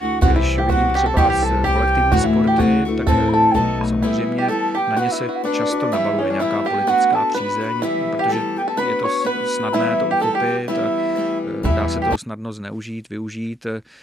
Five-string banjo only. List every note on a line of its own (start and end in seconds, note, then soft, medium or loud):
0.00 0.19 F#4 medium
0.22 0.34 F#4 medium
0.36 0.58 E4 medium
0.58 0.69 G4 medium
0.69 0.94 F#4 medium
0.95 1.05 G4 medium
1.06 1.16 A4 medium
1.17 1.29 G4 medium
1.30 1.42 G4 medium
1.43 1.63 A4 medium
1.64 2.08 G4 medium
2.12 2.24 F#4 medium
2.24 2.46 E4 medium
2.47 2.59 G4 medium
2.58 2.83 F#4 medium
3.07 3.31 A4 medium
3.34 3.53 A4 medium
3.55 3.79 A4 medium
4.02 4.40 E4 medium
4.38 4.49 G4 medium
4.48 4.73 A4 medium
4.75 4.95 G4 medium
4.96 5.12 F#4 medium
5.13 5.28 F#4 medium
5.29 5.45 F#4 medium
5.45 5.94 D4 medium
5.93 6.19 E4 medium
6.19 6.28 C#4 medium
6.30 6.40 D4 medium
6.40 6.64 E4 medium
6.66 6.86 G4 medium
6.88 7.12 F#4 medium
7.13 7.33 A4 medium
7.34 7.79 B4 medium
7.82 8.17 E4 medium
8.19 8.31 G4 medium
8.29 8.64 A4 medium
8.68 8.77 A4 medium
8.77 9.02 B4 medium
9.05 9.25 C#5 medium
9.26 9.71 B4 medium
9.74 10.08 E4 medium
10.11 10.21 G4 medium
10.21 10.35 A4 medium
10.35 10.57 G4 medium
10.68 11.38 E4 medium
11.65 11.99 E4 medium
12.02 12.13 G4 medium
12.12 12.16 A4 medium